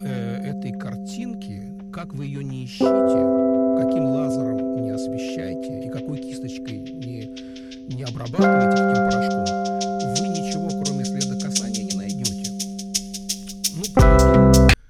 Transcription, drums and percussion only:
0.05 shaker soft
0.24 shaker soft
0.40 shaker medium
0.59 shaker soft
0.75 shaker soft
0.93 shaker soft
1.09 shaker medium
1.28 shaker soft
1.44 shaker soft
1.63 shaker soft
1.79 shaker medium
1.98 shaker soft
2.14 shaker soft
2.33 shaker soft
2.49 shaker medium
2.68 shaker soft
2.84 shaker soft
3.03 shaker soft
3.19 shaker medium
3.38 shaker soft
3.54 shaker soft
3.73 shaker soft
3.88 shaker medium
4.07 shaker soft
4.23 shaker soft
4.43 shaker soft
4.58 shaker medium
4.77 shaker soft
4.93 shaker soft
5.12 shaker soft
5.28 shaker medium
5.47 shaker soft
5.63 shaker soft
5.81 shaker soft
5.97 shaker medium
6.16 shaker soft
6.32 shaker soft
6.52 shaker soft
6.68 shaker medium
6.86 shaker soft
7.02 shaker soft
7.21 shaker soft
7.37 shaker medium
7.56 shaker soft
7.71 shaker soft
7.91 shaker soft
8.06 shaker medium
8.26 shaker soft
8.41 shaker soft
8.60 shaker soft
8.76 shaker medium
8.95 shaker soft
9.11 shaker soft
9.30 shaker soft
9.46 shaker medium
9.65 shaker soft
9.81 shaker soft
10.00 shaker soft
10.16 shaker medium
10.35 shaker soft
10.51 shaker soft
10.70 shaker soft
10.85 shaker medium
11.05 shaker soft
11.21 shaker soft
11.40 shaker soft
11.56 shaker medium
11.74 shaker soft
11.90 shaker soft
12.09 shaker soft
12.25 shaker medium
12.44 shaker soft
12.60 shaker soft
12.79 shaker soft
12.95 shaker medium
13.14 shaker soft
13.30 shaker soft
13.49 shaker soft
13.65 shaker medium
13.84 shaker soft
13.99 kick medium
13.99 shaker medium
14.19 open hi-hat soft
14.19 shaker soft
14.54 open hi-hat medium
14.54 shaker medium
14.69 finger snap medium
14.69 kick loud
14.69 shaker medium

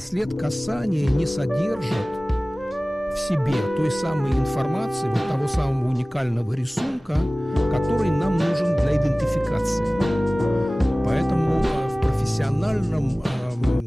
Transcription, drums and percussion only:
1.07 kick medium
1.07 closed hi-hat medium
1.89 snare loud
1.89 closed hi-hat medium
2.29 kick medium
2.70 closed hi-hat medium
3.52 snare medium
3.52 closed hi-hat medium
4.32 kick medium
4.32 closed hi-hat medium
5.14 snare loud
5.14 closed hi-hat medium
5.54 kick medium
5.95 closed hi-hat medium
6.76 snare loud
6.76 closed hi-hat medium
7.15 kick medium
7.56 kick loud
7.56 closed hi-hat medium
7.56 shaker medium
7.83 shaker medium
7.98 shaker medium
8.22 shaker soft
8.38 snare loud
8.38 closed hi-hat medium
8.38 shaker medium
8.65 shaker soft
8.78 kick medium
8.78 shaker soft
9.19 closed hi-hat medium
9.19 shaker medium
9.44 shaker soft
9.59 shaker medium
9.85 shaker medium
10.00 snare loud
10.00 closed hi-hat medium
10.00 shaker medium
10.27 shaker medium
10.39 shaker soft
10.80 kick loud
10.80 closed hi-hat medium
10.80 shaker medium
11.07 shaker medium
11.22 shaker medium
11.62 snare loud
11.62 closed hi-hat medium
11.62 shaker medium
11.89 shaker soft
12.02 kick loud
12.02 shaker soft
12.28 shaker soft
12.43 closed hi-hat medium
12.43 shaker medium
12.68 shaker medium
12.83 shaker soft
13.09 shaker medium
13.25 snare loud
13.25 closed hi-hat medium
13.25 shaker medium
13.50 shaker medium
13.63 kick loud
13.63 shaker soft

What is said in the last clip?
след касания не содержит в себе той самой информации, вот того самого уникального рисунка, который нам нужен для идентификации. Поэтому э, в профессиональном